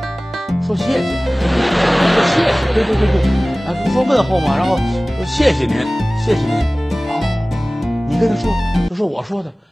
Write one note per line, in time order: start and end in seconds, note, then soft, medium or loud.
0.00 0.31 A1 medium
0.00 0.17 D4 medium
0.00 0.32 G4 medium
0.00 0.15 F5 loud
0.18 0.49 D4 medium
0.34 0.49 G4 medium
0.48 0.92 F1 medium
0.48 1.07 F2 medium
0.79 0.94 F3 medium
0.79 0.94 A3 medium
0.79 0.94 C4 medium
0.79 0.93 F4 loud
0.79 0.98 D5 loud
0.94 1.10 C4 soft
0.94 1.09 F4 medium
0.94 1.27 E5 loud
1.10 1.53 C2 medium
1.10 1.68 C3 medium
1.26 1.56 C5 medium
1.40 1.55 F3 medium
1.40 1.55 A3 medium
1.40 1.56 C4 medium
1.40 1.54 F4 medium
1.55 1.71 C4 soft
1.55 1.70 F4 medium
1.70 2.14 F1 medium
1.70 2.29 F2 medium
2.01 2.16 F3 medium
2.01 2.16 A3 medium
2.01 2.17 C4 loud
2.01 2.15 F4 loud
2.01 2.18 E5 medium
2.16 2.32 C4 soft
2.16 2.31 F4 medium
2.16 2.46 F5 loud
2.32 2.75 C2 medium
2.32 2.61 A2 medium
2.47 2.76 D5 medium
2.63 2.92 A#2 medium
2.93 3.36 C2 medium
2.93 3.51 C3 medium
2.93 3.10 G4 medium
3.08 3.25 C5 loud
3.23 3.38 E3 medium
3.23 3.38 G3 loud
3.23 3.39 C4 loud
3.23 3.37 E4 medium
3.23 3.35 E5 medium
3.34 3.46 G5 loud
3.38 3.54 C4 medium
3.38 3.53 E4 medium
3.45 3.57 F5 medium
3.54 3.97 G1 medium
3.54 4.12 G2 medium
3.54 3.70 E5 loud
3.72 3.87 F5 loud
3.84 4.00 E3 medium
3.84 4.00 G3 medium
3.84 4.00 C4 loud
3.84 3.99 E4 medium
3.84 4.03 A5 loud
4.01 4.16 C4 soft
4.01 4.15 E4 medium
4.01 4.18 F5 medium
4.15 4.37 C2 medium
4.15 4.74 C3 medium
4.15 4.31 E5 loud
4.32 4.48 G5 loud
4.45 4.72 A1 medium
4.45 4.61 E3 loud
4.45 4.61 G3 medium
4.45 4.61 C4 loud
4.45 4.60 E4 loud
4.45 4.61 A5 loud
4.61 4.77 C4 medium
4.61 4.76 E4 medium
4.61 4.79 F#5 loud
4.76 5.03 A#1 medium
4.76 5.06 A#2 medium
4.76 4.92 G5 loud
4.93 5.09 C5 medium
5.07 5.33 C2 medium
5.07 5.36 C3 medium
5.07 5.25 E5 medium
5.23 5.54 A5 loud
5.38 5.82 D2 medium
5.38 5.68 D3 medium
5.69 5.98 D3 medium
5.69 5.98 A3 medium
5.69 5.98 D4 medium
5.69 5.99 E4 loud
5.84 6.01 A#5 loud
5.99 6.42 A1 medium
5.99 6.58 A2 medium
5.99 6.12 A5 medium
6.11 6.21 A#5 loud
6.20 6.31 A5 medium
6.29 6.59 D3 medium
6.29 6.59 A3 medium
6.29 6.59 D4 medium
6.29 6.60 E4 loud
6.29 6.45 G5 loud
6.46 6.62 F5 loud
6.60 7.04 D2 medium
6.60 6.89 D3 medium
6.60 6.75 E5 medium
6.76 6.92 A4 medium
6.90 7.20 D3 medium
6.90 7.20 A3 loud
6.90 7.20 D4 medium
6.90 7.21 E4 loud
6.90 7.05 D5 medium
7.06 7.20 F5 loud
7.21 7.64 A1 medium
7.21 7.80 A2 loud
7.21 7.31 E5 loud
7.51 7.81 D3 medium
7.51 7.81 A3 medium
7.51 7.81 D4 medium
7.51 7.81 E4 loud
7.82 8.26 A#1 medium
7.82 8.41 A#2 medium
8.12 8.28 F3 medium
8.12 8.28 A#3 medium
8.12 8.28 D4 loud
8.12 8.27 F4 loud
8.28 8.43 D4 soft
8.28 8.43 F4 medium
8.43 8.87 F1 medium
8.43 8.89 F2 loud
8.43 8.60 A#5 loud
8.59 8.76 A5 loud
8.74 8.89 F3 medium
8.74 8.89 A#3 medium
8.74 8.89 D4 loud
8.74 8.88 F4 loud
8.74 8.89 G5 medium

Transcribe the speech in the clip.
说谢谢，说谢谢，对对对对，啊，不说问候吗？然后说谢谢您，谢谢您。哦，你跟他说，就说我说的，